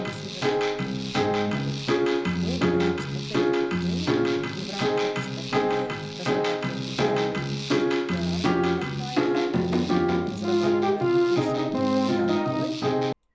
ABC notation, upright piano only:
X:1
M:4/4
L:1/8
Q:1/4=164
K:Ab
V:1 name="Upright piano"
z2 [CEA] z3 [CEA] z | z2 [DFA] z3 [DFA] z | z2 [DFA] z3 [DFA] z | z2 [CEA] z3 [CEA] z |
z2 [CEA] z3 [CEA] z | z2 [DFA] z3 [DFG] z | z2 [DFA] z3 [DFG] z | z2 [CEA] z3 [CEA] z |
z2 [CEF] z3 [CEA] z |]